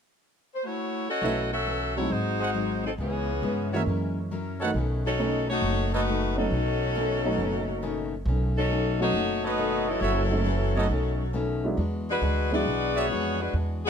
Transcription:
0.55 saxophone section C5
0.65 saxophone section A3 E4 F#4 C#5
1.09 saxophone section C#4 F#4 A4 D#5
1.21 upright bass B1, steel-string acoustic guitar B2 E3 A3 C#4, grand piano F#3 A3 C#4 E4, trumpet section A4 B4 C#5 E5
1.53 saxophone section C#4 F#4 A4 E5
1.66 steel-string acoustic guitar B2 E3 A3 C#4
1.96 grand piano F#3 G#3 C4 D#4, saxophone section A3 E4 F#4 C#5
2.10 upright bass G#1, steel-string acoustic guitar G#2 F#3 C4 D#4, saxophone section G#3 D#4 F#4 C5
2.39 trumpet section G#4 C5 D#5 F#5
2.54 steel-string acoustic guitar G#2 F#3 C4 D#4
2.86 saxophone section F#3 C4 D#4 A4
2.98 upright bass C#2, steel-string acoustic guitar C#3 G#3 B3 E4, saxophone section E3 B3 C#4 G#4
3.42 upright bass G2, steel-string acoustic guitar C#3 G#3 B3 E4
3.72 grand piano E3 G#3 A#3 C#4, trumpet section F#4 A#4 C#5 E5
3.86 upright bass F#2, steel-string acoustic guitar F#3 C#4 E4 A#4
4.31 steel-string acoustic guitar F#3 C#4 E4 A#4
4.60 grand piano D#3 F#3 A3 D#4, trumpet section A4 B4 C#5 F#5
4.74 upright bass B1, steel-string acoustic guitar B2 D#3 A3 C#4
5.06 saxophone section F#3 C#4 D#4 A4
5.18 steel-string acoustic guitar B2 D#3 A3 C#4, grand piano F#3 A3 B3 C#4 D#4
5.50 saxophone section A3 D#4 F#4 C#5
5.62 upright bass F#1, steel-string acoustic guitar B2 D#3 A3 C#4
5.92 saxophone section A3 D#4 F#4 B4, trumpet section A4 B4 C#5 D#5
6.07 steel-string acoustic guitar B2 D#3 A3 C#4
6.36 grand piano F#3 A3 B3 C#4 D#4, saxophone section F#3 C#4 D#4 A4
6.51 upright bass B1, steel-string acoustic guitar B2 D#3 A3 C#4
6.95 steel-string acoustic guitar B2 D#3 A3 C#4
7.24 grand piano F#3 A3 B3 C#4 D#4
7.38 upright bass F#1, steel-string acoustic guitar B2 D#3 A3 C#4
7.82 steel-string acoustic guitar B2 D#3 A3 C#4
8.26 upright bass B1, steel-string acoustic guitar B2 D#3 A3 C#4
8.57 saxophone section F#3 C#4 D#4 A4
8.71 steel-string acoustic guitar B2 D#3 A3 C#4
9.00 grand piano F#3 A3 B3 C#4 D#4, saxophone section A3 D#4 F#4 C#5
9.13 upright bass F#1, steel-string acoustic guitar B2 D#3 A3 C#4
9.43 saxophone section A3 D#4 F#4 B4, trumpet section A4 B4 C#5 D#5
9.58 steel-string acoustic guitar B2 D#3 A3 C#4
9.88 saxophone section F#3 C#4 E4 A4
10.01 upright bass F#1, steel-string acoustic guitar F#2 E3 A3 C#4, trumpet section F#4 A4 C#5 E5
10.31 grand piano F#3 G#3 A3 C#4 E4
10.45 steel-string acoustic guitar F#2 E3 A3 C#4
10.75 grand piano F#3 A3 B3 C#4 D#4, trumpet section A4 B4 C#5 D#5
10.89 upright bass B1, steel-string acoustic guitar B2 D#3 A3 C#4
11.33 steel-string acoustic guitar B2 D#3 A3 C#4
11.64 grand piano F#3 G#3 B3 D4 E4
11.77 upright bass E2, steel-string acoustic guitar E3 G#3 D4 F#4
12.10 saxophone section G#3 D4 F#4 B4
12.21 upright bass D2, steel-string acoustic guitar E3 G#3 D4 F#4
12.51 grand piano F#3 G#3 B3 D4 E4, saxophone section B3 F#4 G#4 D5
12.66 upright bass B1, steel-string acoustic guitar E3 G#3 D4 F#4
12.95 saxophone section B3 F#4 G#4 C#5, trumpet section F#4 G#4 D5 E5
13.10 upright bass F2, steel-string acoustic guitar E3 G#3 D4 F#4
13.41 saxophone section G#3 D4 F#4 B4
13.53 upright bass E2, steel-string acoustic guitar E3 G#3 D4 F#4
13.85 saxophone section B3 F#4 G#4 D5

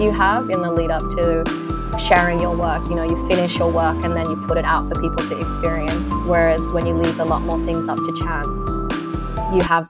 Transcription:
Already playing: 808-style bass A1, grand piano A2 E3 C4, celesta C6
0.07 grand piano E4, closed hi-hat
0.30 grand piano A2, celesta E6, closed hi-hat
0.53 grand piano E3, celesta D6, closed hi-hat
0.76 808-style bass E1, grand piano E3, celesta E6
1.00 grand piano G3, celesta D6, closed hi-hat
1.23 808-style bass E1, grand piano E4, celesta E6, open hi-hat
1.46 grand piano E3, celesta D6, snare, clap, closed hi-hat
1.69 808-style bass E1, grand piano E3, celesta E6, closed hi-hat
1.93 808-style bass E1, grand piano E5, celesta A5, closed hi-hat
2.16 808-style bass E1, grand piano E3, celesta B5, cross-stick, snare, clap, open hi-hat
2.39 808-style bass A1, grand piano A2, celesta C6, closed hi-hat
2.62 808-style bass A1, grand piano A2
2.74 celesta D6
2.86 grand piano E3, closed hi-hat
3.09 808-style bass A1, grand piano C4, celesta C6, closed hi-hat
3.32 grand piano A2, snare, clap, closed hi-hat
3.55 808-style bass E2, grand piano A2, celesta C6, closed hi-hat
3.79 grand piano E4, closed hi-hat
4.02 grand piano A2, celesta E6, closed hi-hat
4.25 grand piano G2, celesta D6, closed hi-hat
4.48 808-style bass G1, grand piano G2, celesta E6
4.71 grand piano D3, celesta D6, closed hi-hat
4.95 808-style bass G1, grand piano B3, celesta E6, closed hi-hat
5.18 grand piano G2, celesta D6, snare, clap, closed hi-hat
5.41 808-style bass G1, grand piano G2, celesta E6, closed hi-hat
5.65 808-style bass G1, grand piano D4, celesta D6, closed hi-hat
5.88 808-style bass B1, grand piano G2, snare, clap, closed hi-hat, open hi-hat
6.00 closed hi-hat
6.11 808-style bass A1, grand piano A2, celesta C6, closed hi-hat
6.34 808-style bass A1, grand piano A2
6.46 celesta D6
6.58 grand piano E3, closed hi-hat
6.81 808-style bass E2, grand piano C4, celesta C6, closed hi-hat
7.04 grand piano A2, snare, clap, closed hi-hat
7.27 808-style bass A1, grand piano A2, celesta C6, closed hi-hat
7.51 grand piano E4, closed hi-hat
7.74 grand piano A2, celesta E6, closed hi-hat
7.97 grand piano E3, celesta D6, closed hi-hat
8.20 808-style bass E1, grand piano E3, celesta E6
8.44 grand piano G3, celesta D6, closed hi-hat
8.67 808-style bass E1, grand piano E4, celesta E6, open hi-hat
8.90 grand piano E3, celesta D6, snare, clap, closed hi-hat
9.14 808-style bass E1, grand piano E3, celesta E6, closed hi-hat
9.37 808-style bass E1, grand piano E5, celesta A5, closed hi-hat
9.60 808-style bass E1, grand piano E3, celesta B5, cross-stick, snare, clap, open hi-hat

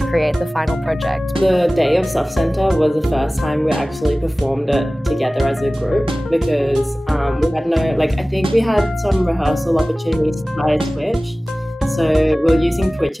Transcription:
Already playing: tine electric piano C#3 G#3 C4
0.00 upright bass A#1, synth arpeggio sound C#4, tine electric piano C5, kick, closed hi-hat
0.34 upright bass A#2, synth arpeggio sound F4, tine electric piano D#5, kick, closed hi-hat
0.67 upright bass A#1, tine electric piano C#3 G#3 C#4 F5, synth arpeggio sound F4, kick, closed hi-hat
0.86 tine electric piano D#5
1.01 tine electric piano C#5, closed hi-hat
1.35 synth arpeggio sound C#4, snare, closed hi-hat
1.53 tine electric piano D#5
1.69 upright bass A#1, synth arpeggio sound F4, kick, closed hi-hat
1.85 tine electric piano F5
2.03 tine electric piano D#5, closed hi-hat
2.36 upright bass A#1, synth arpeggio sound C#4, tine electric piano C#5, kick, closed hi-hat
2.70 upright bass A#1, synth arpeggio sound F4, tine electric piano C5, kick, closed hi-hat
3.04 upright bass A#1, tine electric piano C#3 G#3 C4 G#4, synth arpeggio sound F4, kick, closed hi-hat
3.21 tine electric piano A#4
3.38 upright bass C#2, tine electric piano C5, kick, closed hi-hat
3.71 synth arpeggio sound C#4, snare, closed hi-hat
3.89 tine electric piano F4
4.05 upright bass A#1, synth arpeggio sound F4, kick, snare, closed hi-hat
4.38 upright bass A#1, kick, closed hi-hat
4.72 upright bass A#1, tine electric piano C#3 G#3 C4 C5, synth arpeggio sound C#4, kick, closed hi-hat
5.06 upright bass A#2, synth arpeggio sound F4, tine electric piano C#5, kick, closed hi-hat
5.25 tine electric piano D#5
5.40 upright bass A#1, tine electric piano C#3 G#3 C4 F5, synth arpeggio sound F4, kick, closed hi-hat
5.57 tine electric piano D#5
5.74 snare, closed hi-hat
5.92 tine electric piano C#5
6.08 synth arpeggio sound C#4, tine electric piano C5, snare, closed hi-hat
6.26 tine electric piano A#4
6.41 upright bass A#1, synth arpeggio sound F4, kick, snare, closed hi-hat
6.60 tine electric piano F#4
6.75 tine electric piano G#4, closed hi-hat
7.09 upright bass A#1, synth arpeggio sound C#4, tine electric piano A#4, kick, closed hi-hat
7.27 tine electric piano C5
7.42 upright bass A#1, synth arpeggio sound F4, kick, closed hi-hat
7.76 upright bass A#1, tine electric piano C#3 G#3 C4, synth arpeggio sound F4, kick, closed hi-hat
8.10 upright bass C#2, kick, closed hi-hat
8.44 synth arpeggio sound C#4, snare, closed hi-hat
8.78 upright bass A#1, synth arpeggio sound F4, tine electric piano F5, kick, snare, closed hi-hat
9.11 upright bass A#1, kick, snare, closed hi-hat
9.45 upright bass A#1, tine electric piano C#3 G#3 C5 C#5, synth arpeggio sound C#4, kick, closed hi-hat
9.79 upright bass A#2, synth arpeggio sound F4, tine electric piano C5, kick, snare, closed hi-hat
9.96 tine electric piano G#4
10.12 upright bass A#1, tine electric piano C#3 G#3 A#4 C5, synth arpeggio sound F4, kick, closed hi-hat
10.46 tine electric piano C5, closed hi-hat
10.63 tine electric piano C#5
10.80 synth arpeggio sound C#4, snare, closed hi-hat
11.14 upright bass A#1, synth arpeggio sound F4, kick, snare, closed hi-hat
11.47 tine electric piano C5, closed hi-hat
11.81 upright bass A#1, tine electric piano C#3 G#3 C5 C#5, synth arpeggio sound C#4, kick, closed hi-hat
12.15 upright bass A#1, synth arpeggio sound F4, tine electric piano D#5, kick, closed hi-hat
12.32 tine electric piano C#5
12.48 upright bass A#1, tine electric piano C#3 G#3 C4 F5, synth arpeggio sound F4, kick, closed hi-hat
12.82 upright bass C#2, tine electric piano D#5, kick, closed hi-hat
12.99 tine electric piano C#5

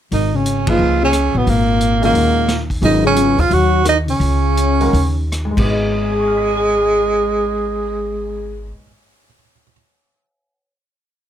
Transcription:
0.12 upright bass G#1, tenor saxophone D#3 D#4, open hi-hat
0.34 tenor saxophone C#3 C#4
0.46 closed hi-hat
0.66 grand piano A#2 F3 D#4 G#4 B4, tenor saxophone F3 F4, kick, ride
0.79 upright bass C#2
1.02 tenor saxophone C#3 C#4
1.13 cross-stick, closed hi-hat
1.35 upright bass A1, tenor saxophone B2 B3
1.47 upright bass G#1, tenor saxophone A#2 A#3, open hi-hat
1.81 closed hi-hat
2.02 tenor saxophone A#2 A#3, grand piano D#3 G#3 C#4 F#4 A#4, open hi-hat
2.14 upright bass D#2, open hi-hat
2.48 cross-stick, snare, closed hi-hat
2.70 kick, open hi-hat
2.82 upright bass G#1, grand piano C#3 F#3 B3 F4 G#4, tenor saxophone D#3 D#4, open hi-hat
3.04 tenor saxophone C#3 C#4
3.16 grand piano C#3 F#3 B3 F4 G#4, closed hi-hat
3.38 upright bass D#2, tenor saxophone F3 F4, open hi-hat
3.50 upright bass D#2, tenor saxophone F#3 F#4, open hi-hat
3.85 tenor saxophone D#3 D#4, cross-stick, closed hi-hat
4.08 tenor saxophone C#3 C#4, open hi-hat
4.20 upright bass C#2, open hi-hat
4.57 closed hi-hat
4.80 grand piano D#3 G#3 C#4 F#4 A#4, open hi-hat
4.93 upright bass D#2, open hi-hat
5.32 cross-stick, closed hi-hat
5.45 grand piano G#2
5.51 grand piano G#3
5.56 upright bass G#1, tenor saxophone G#3 G#4, grand piano B3, kick, crash
5.64 grand piano D#4
5.70 grand piano D#5
6.12 grand piano G#5
6.20 grand piano C#6
6.28 grand piano F6
6.37 grand piano B6
6.47 grand piano D#7
6.57 grand piano G#7

